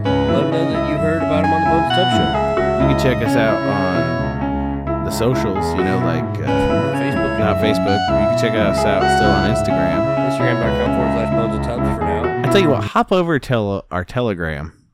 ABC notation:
X:1
M:7/4
L:1/16
Q:1/4=131
K:C#m
V:1 name="Soprano saxophone"
B4 d4 e4 g4 f4 e4 d4 | c12 z16 | B4 c4 e4 f2 e4 e4 f4 e2- | e6 c2 B2 e8 z8 z2 |]
V:2 name="Grand piano"
C2 E2 C2 E4 C4 E4 E2 G2 F2 E4 | C2 E2 C2 E4 C4 E4 E2 G2 F2 E4 | C2 E2 C2 E4 C4 E4 E2 G2 F2 E4 | C2 E2 C2 E4 C4 E4 E2 G2 F2 E4 |]
V:3 name="Cello" clef=bass
C,,3 C,3 C,, z F,,2 z F,,2 z C,,2 B,,3 C,,3 C,, z C,,2 z G,, | C,,3 C,2 z B,, z C,,2 z C,,2 z C,, z C,,2 C,,2 E,,3 B,,3 G,, z | C,,3 C,3 C,, z F,,2 z F,,2 z C,,2 B,,3 C,,3 C,, z C,,2 z G,, | C,,3 C,2 z B,, z C,,2 z C,,2 z C,, z C,,2 C,,2 E,,3 B,,3 G,, z |]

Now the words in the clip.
Let him know that you heard about him on the Bones and Tub Show. You can check us out on the socials. You know, like uh, Not Facebook not anymore. Facebook. You can check us out still on Instagram. Instagram.com forward slash Bones and Tubs for now. I tell you what, hop over to our Telegram.